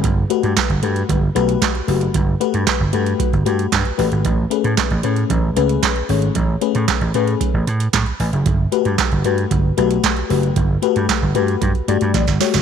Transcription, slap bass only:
0.04 0.23 G1 medium
0.43 0.53 G2 loud
0.70 0.79 G1 medium
0.83 1.02 G2 medium
1.09 1.28 G1 medium
1.35 1.54 B1 medium
1.88 2.07 F#1 medium
2.15 2.34 G1 medium
2.54 2.63 G2 medium
2.80 2.90 G1 loud
2.94 3.13 G2 medium
3.33 3.42 G1 medium
3.46 3.65 G2 loud
3.72 3.82 G2 medium
3.99 4.08 A1 medium
4.12 4.21 G#1 medium
4.25 4.44 A1 medium
4.64 4.74 A2 medium
4.91 5.00 A1 loud
5.04 5.23 A2 loud
5.30 5.49 A1 loud
5.56 5.76 C#2 medium
6.09 6.28 G#1 medium
6.35 6.54 A1 loud
6.75 6.85 A2 loud
7.01 7.11 A1 loud
7.15 7.34 A2 loud
7.54 7.63 A1 medium
7.67 7.86 A2 loud
7.93 8.03 A2 loud
8.20 8.29 A1 medium
8.33 8.42 F#1 medium
8.46 8.65 G1 medium
8.85 8.95 G2 loud
9.12 9.21 G1 loud
9.25 9.44 G2 medium
9.51 9.70 G1 medium
9.78 9.97 B1 medium
10.30 10.49 F#1 medium
10.56 10.76 G1 medium
10.96 11.06 G2 loud
11.22 11.32 G1 loud
11.35 11.54 G2 loud
11.62 11.71 G2 loud
11.88 11.98 G2 medium
12.01 12.11 G2 medium
12.14 12.24 A1 medium
12.28 12.37 G1 medium
12.54 12.62 F#1 medium

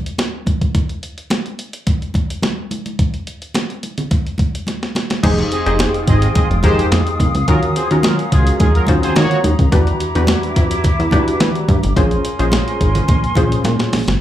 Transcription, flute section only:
5.24 7.46 F4 medium
5.24 9.68 F5 medium
5.24 7.46 G5 medium
5.24 9.68 D#6 medium
7.48 9.70 C#4 medium
7.48 11.92 A#5 medium
9.72 11.94 E4 medium
9.72 11.94 E5 medium
9.72 11.94 D6 medium
11.96 13.96 C#4 medium
11.96 13.90 A#4 medium
11.96 13.98 G#5 medium
11.96 13.96 C6 medium

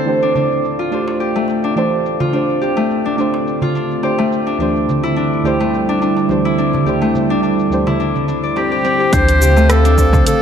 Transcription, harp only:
0.00 1.35 A3 medium
0.00 2.50 C4 medium
0.00 0.22 D4 medium
0.00 0.85 E4 medium
0.00 0.72 G4 medium
0.00 1.98 A4 medium
0.00 1.92 C5 medium
0.23 0.35 D4 medium
0.36 0.91 D4 medium
0.79 2.20 F4 medium
0.92 1.63 D4 medium
1.20 2.61 G4 medium
1.36 2.76 A3 medium
1.64 1.76 D4 medium
1.77 2.33 D4 medium
2.20 3.62 F4 medium
2.33 3.05 D4 medium
2.61 4.03 G4 medium
2.77 4.18 A3 loud
3.05 3.18 D4 medium
3.18 3.75 D4 medium
3.62 5.09 F4 medium
3.75 4.46 D4 medium
4.03 5.45 G4 medium
4.18 5.60 A3 loud
4.47 4.60 D4 medium
4.60 5.16 D4 medium
5.03 6.45 E4 loud
5.16 5.88 D4 medium
5.45 6.86 G4 medium
5.60 7.01 A3 medium
5.89 6.01 D4 medium
6.02 6.58 D4 medium
6.45 7.86 E4 medium
6.58 7.30 D4 medium
6.86 8.71 G4 medium
7.02 9.56 A3 medium
7.30 7.42 D4 medium
7.43 7.99 D4 medium
7.87 10.41 E4 medium
8.00 8.28 D4 medium
8.28 9.12 D4 medium
8.43 10.28 D5 medium
8.56 8.84 C4 medium
8.72 9.00 G4 medium
8.85 10.41 C4 medium
9.00 9.41 G4 medium
9.13 9.84 D4 medium
9.41 10.41 G4 medium
9.56 10.41 A3 loud
9.85 9.97 D4 loud
9.98 10.41 D4 medium

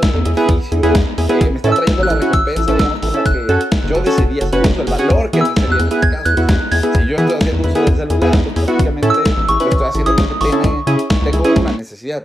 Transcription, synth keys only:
0.26 0.31 E4 medium
0.26 0.31 G#4 loud
0.37 0.49 B3 medium
0.37 0.49 E4 medium
0.37 0.49 G#4 loud
0.72 0.78 E4 medium
0.72 0.78 G#4 medium
0.83 0.95 B3 medium
0.83 0.95 E4 medium
0.83 0.95 G#4 medium
1.18 1.24 E4 medium
1.18 1.24 G#4 loud
1.29 1.41 B3 medium
1.29 1.41 E4 medium
1.29 1.41 G#4 medium
1.64 1.76 C#4 medium
1.64 1.76 E4 medium
1.64 1.76 A4 medium
2.10 2.16 E4 medium
2.10 2.16 A4 medium
2.22 2.33 C#4 medium
2.22 2.33 E4 medium
2.22 2.33 F#4 medium
2.57 2.62 E4 medium
2.57 2.62 A4 medium
2.68 2.80 C#4 medium
2.68 2.80 E4 medium
2.68 2.80 A4 medium
3.03 3.08 E4 medium
3.03 3.08 A4 medium
3.14 3.26 C#4 medium
3.14 3.26 E4 medium
3.14 3.26 A4 medium
3.49 3.60 C#4 medium
3.49 3.60 F#4 medium
3.49 3.60 A4 medium
3.95 4.01 F#4 medium
3.95 4.01 A4 loud
4.07 4.18 C#4 medium
4.07 4.18 F#4 medium
4.07 4.18 A4 medium
4.41 4.47 F#4 medium
4.41 4.47 A4 medium
4.53 4.64 C#4 medium
4.53 4.64 F#4 medium
4.53 4.64 B4 medium
4.87 4.93 F#4 medium
4.87 4.93 G#4 loud
4.99 5.10 C#4 medium
4.99 5.10 F#4 medium
4.99 5.10 G#4 medium
5.33 5.45 B3 medium
5.33 5.45 E4 medium
5.33 5.45 G#4 medium
5.80 5.85 E4 medium
5.80 5.85 G#4 medium
5.91 6.03 B3 medium
5.91 6.03 E4 medium
5.91 6.03 G#4 medium
6.26 6.32 E4 medium
6.26 6.31 B4 medium
6.37 6.49 B3 medium
6.37 6.49 E4 medium
6.37 6.49 F#4 medium
6.72 6.78 E4 medium
6.72 6.78 G#4 medium
6.83 6.95 B3 medium
6.83 6.95 E4 medium
6.83 6.95 G#4 medium
7.18 7.29 B3 medium
7.18 7.29 E4 medium
7.18 7.29 G#4 medium
7.64 7.70 E4 medium
7.64 7.70 B4 loud
7.75 7.87 B3 medium
7.75 7.87 E4 medium
7.75 7.87 G#4 medium
8.10 8.16 E4 medium
8.10 8.16 G#4 loud
8.22 8.33 B3 medium
8.22 8.33 E4 medium
8.22 8.33 G#4 medium
8.56 8.62 E4 medium
8.56 8.62 G#4 loud
8.68 8.79 B3 medium
8.68 8.79 E4 medium
8.68 8.79 F#4 medium
9.03 9.14 C#4 medium
9.03 9.14 E4 medium
9.03 9.14 A4 medium
9.49 9.54 E4 medium
9.49 9.54 G#4 medium
9.60 9.72 C#4 medium
9.60 9.72 E4 medium
9.60 9.72 B4 medium
9.95 10.01 E4 medium
9.95 10.01 A4 medium
10.06 10.18 C#4 medium
10.06 10.18 E4 medium
10.06 10.18 G#4 medium
10.41 10.47 E4 medium
10.41 10.47 A4 medium
10.52 10.64 C#4 medium
10.52 10.64 E4 medium
10.52 10.64 A4 medium
10.87 10.99 C#4 medium
10.87 10.99 E4 medium
10.87 10.99 G#4 medium
11.33 11.39 E4 medium
11.33 11.39 G#4 loud
11.45 11.56 C#4 medium
11.45 11.56 E4 medium
11.45 11.56 G#4 medium

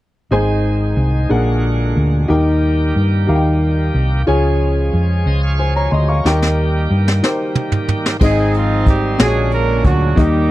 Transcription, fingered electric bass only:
0.31 0.93 G#1 medium
0.97 1.28 C2 medium
1.30 1.92 A#1 medium
1.96 2.27 D2 medium
2.30 2.91 D#2 medium
2.96 3.26 G2 medium
3.29 3.90 D#2 medium
3.94 4.24 C2 medium
4.28 4.89 C#2 medium
4.93 5.23 F2 medium
5.26 5.87 C#2 medium
5.92 6.22 D2 medium
6.25 6.86 D#2 medium
6.90 7.20 G2 medium
8.21 9.15 G#1 medium
9.20 9.81 A#1 medium
9.85 10.15 D2 medium
10.17 10.50 D#2 medium

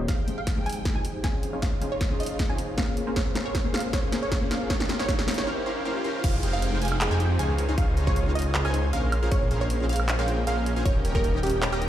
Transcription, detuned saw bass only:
6.24 6.41 F1 loud
6.43 6.71 F1 loud
6.72 7.09 F1 loud
7.11 7.37 F2 loud
7.39 7.67 C#2 loud
7.69 7.76 C#2 loud
7.78 7.95 C#2 loud
7.97 8.24 C#2 loud
8.26 8.63 C#2 loud
8.65 8.91 C#2 loud
8.93 9.21 A#1 loud
9.23 9.30 A#1 loud
9.32 9.49 A#1 loud
9.51 9.78 A#1 loud
9.80 10.17 A#1 loud
10.19 10.45 A#1 loud
10.47 10.75 A#1 loud
10.77 10.84 A#1 loud
10.86 11.03 D#1 loud
11.05 11.32 D#1 loud
11.34 11.71 D#1 loud
11.73 11.88 D#1 loud

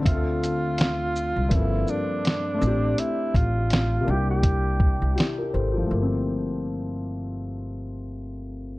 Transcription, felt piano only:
0.00 1.45 D3 medium
0.00 1.47 C4 medium
0.05 1.50 F4 medium
0.05 1.49 E5 medium
0.11 1.52 A4 medium
1.49 2.60 G2 medium
1.49 2.60 A#3 medium
1.49 2.57 C4 medium
1.49 2.61 D4 medium
1.54 2.62 F3 medium
1.54 2.63 A4 medium
2.54 4.01 A3 medium
2.54 4.03 C4 medium
2.63 4.05 D4 medium
2.67 4.07 G4 medium
4.01 5.83 C3 medium
4.01 5.85 A#3 medium
4.07 5.86 D4 medium
4.07 4.80 E4 medium
4.13 4.82 G4 medium
5.16 5.36 E4 medium
5.16 5.36 G4 medium
5.38 5.53 G4 medium
5.38 5.53 A#4 medium
5.53 5.73 A4 medium
5.53 5.73 C5 medium
5.74 6.09 E4 soft
5.74 6.09 G4 medium
5.78 8.78 F3 medium
5.86 8.78 A3 medium
5.94 8.78 A#3 medium
6.02 8.78 C4 medium

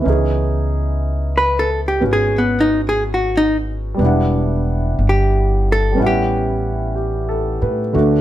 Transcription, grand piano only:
0.00 3.97 E3 soft
0.00 1.99 B3 soft
0.00 2.00 C#4 soft
0.07 4.01 D#4 soft
0.07 4.03 G#4 soft
2.00 3.96 B3 soft
2.00 4.00 C#4 soft
2.00 4.01 F#4 soft
3.94 5.90 G3 soft
3.94 5.93 B3 soft
4.00 5.97 D4 soft
4.00 5.98 E4 soft
4.06 6.00 F#5 soft
5.91 7.91 G3 soft
5.91 7.93 B3 soft
5.97 7.94 C#4 soft
5.97 7.95 E4 soft
6.02 7.97 F#5 soft
6.96 7.58 G4 soft
7.29 7.80 A4 soft
7.62 8.13 B4 soft
7.93 8.20 D3 soft
7.93 8.20 A3 soft
7.93 8.20 D4 soft
7.93 8.20 F#4 soft

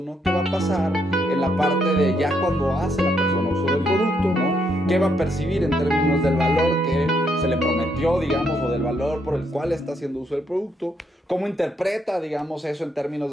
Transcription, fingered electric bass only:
0.26 0.71 F#2 medium
0.78 1.22 F#2 medium
1.47 1.59 F#2 medium
1.96 2.42 F#2 medium
2.48 2.93 F#1 medium
2.98 3.44 F#2 medium
3.51 3.95 F#2 medium
4.19 4.31 F#2 medium
4.69 5.15 F#2 medium
5.21 5.65 F#1 medium
5.72 6.17 E2 medium
6.24 6.68 E2 medium
6.92 7.04 E2 medium
7.42 7.87 E2 medium
7.94 8.38 E1 medium
8.44 8.90 C#2 medium
8.97 9.40 C#2 loud
9.64 9.77 C#2 medium
10.14 10.67 C#2 medium
10.66 11.11 G#1 medium

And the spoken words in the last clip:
¿no? ¿Qué va a pasar en la parte de ya cuando hace la persona uso del producto, ¿no? ¿Qué va a percibir en términos del valor que se le prometió, digamos, o del valor por el cual está haciendo uso del producto? ¿Cómo interpreta, digamos, eso en términos